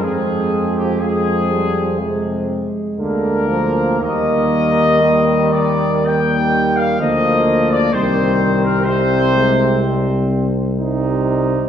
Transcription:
<<
  \new Staff \with { instrumentName = "Trumpet section" } { \time 4/4 \key ees \major \tempo 4 = 62 aes'8. g'16 aes'4. r8 bes'4 | ees''4. d''8 g''8. f''16 ees''8. d''16 | c''8. bes'16 c''4. r4. | }
  \new Staff \with { instrumentName = "Flugelhorn" } { \time 4/4 \key ees \major c'2~ c'8 r8 bes4~ | bes4 g4 g4 bes4 | c'2~ c'8 r8 ees'4 | }
  \new Staff \with { instrumentName = "Euphonium" } { \clef bass \time 4/4 \key ees \major aes4 aes8 g8 aes8 aes4 r8 | g4 bes2 bes4 | g4 g8 aes8 g8 r8 g4 | }
  \new Staff \with { instrumentName = "Trombone" } { \clef bass \time 4/4 \key ees \major f4 f4 c8 r8 d8 f8 | ees2. f4 | ees4 c4. r8 c4 | }
  \new Staff \with { instrumentName = "Tuba" } { \clef bass \time 4/4 \key ees \major f,2~ f,8 r8 d,4 | ees,2. d,4 | c,1 | }
>>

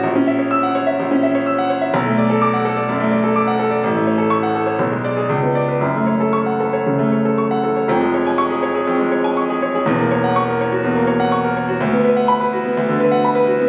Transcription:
\new Staff \with { instrumentName = "Grand piano" } { \time 4/4 \key fis \minor \tempo 4 = 124 << { r4 e'''8 r2 r8 | r4 d'''8 r2 r8 | r4 cis'''8 r4 d''8 r8 d''8 | r4 cis'''8 r2 r8 |
r4 cis'''8 r2 r8 | r4 cis'''8 r2 r8 | r4 b''8 r2 r8 | } \\ { ais,,16 cis'16 e''16 cis''8 fis''16 cis''16 e''16 ais,,16 cis'16 e''16 cis''16 e'''16 fis''16 cis''16 e''16 | b,,16 a16 d''16 a'8 fis''16 a'16 d''16 fis,16 a16 d''16 a'16 d'''16 fis''16 a'16 d''16 | a,,16 a16 cis''16 a'8 fis''16 a'16 cis''16 b,,16 gis8 gis'16 cis,16 b8 b'16 | <fis,, fis,>16 a16 cis''16 a'8 fis''16 a'16 cis''16 cis16 a16 cis''16 a'16 cis'''16 fis''16 a'16 cis''16 |
<eis,, eis,>16 gis16 cis''16 gis''8 gis'16 cis''16 gis'16 eis,16 gis16 cis''16 gis''16 cis'''16 gis'16 cis''16 gis'16 | <e,, e,>16 ais16 cis''16 fis''8 ais'16 cis''16 fis'16 e,16 ais16 cis''16 fis''16 cis'''16 ais'16 cis''16 fis'16 | d,16 b16 b'16 fis''8 b'16 fis'16 b16 d,16 d16 b'16 fis''16 b''16 b'16 fis'16 b16 | } >> }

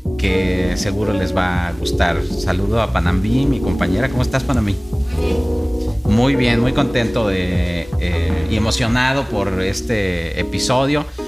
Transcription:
<<
  \new Staff \with { instrumentName = "Synth keys" } { \time 4/4 \key gis \dorian \tempo 4 = 80 <ais cis' dis' fis'>8. <ais cis' dis' fis'>2.~ <ais cis' dis' fis'>16 | <a cis' fis' gis'>8. <a cis' fis' gis'>2~ <a cis' fis' gis'>8. r8 | <bis e' fis' b'>8. <bis e' fis' b'>2.~ <bis e' fis' b'>16 | }
  \new Staff \with { instrumentName = "FM bass" } { \clef bass \time 4/4 \key gis \dorian b,,16 r16 b,,16 fis,,16 r4. dis,16 fis,,8. dis,16 b,,16 | a,,16 r16 a,,16 dis,,16 r4. cis,16 dis,8. gis,,16 gis,,16 | gis,,16 r16 gis,,16 e,,16 r4. bis,,16 e,8. bis,,16 gis,,16 | }
  \new DrumStaff \with { instrumentName = "Drums" } \drummode { \time 4/4 <hh bd>16 hh16 hh16 hh16 <hh sn>16 hh16 hh16 hh16 <hh bd>16 hh16 <hh bd>16 hh16 <hh sn>16 hh16 hh8 | <hh bd>16 hh16 hh16 hh16 <hh sn>16 hh16 <hh bd>16 hh16 <hh bd>16 hh16 <hh bd>16 hh16 <hh sn>16 hh16 hh8 | <hh bd>16 hh16 hh16 hh16 <hh sn>16 hh16 hh16 hh16 <hh bd>16 hh16 <hh bd>16 hh16 <hh sn>16 hh16 hh8 | }
>>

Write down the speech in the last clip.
que seguro les va a gustar. Saludo a Panambi, mi compañera. ¿Cómo estás, Panambi? Muy bien. Muy bien, muy contento eh, y emocionado por este episodio.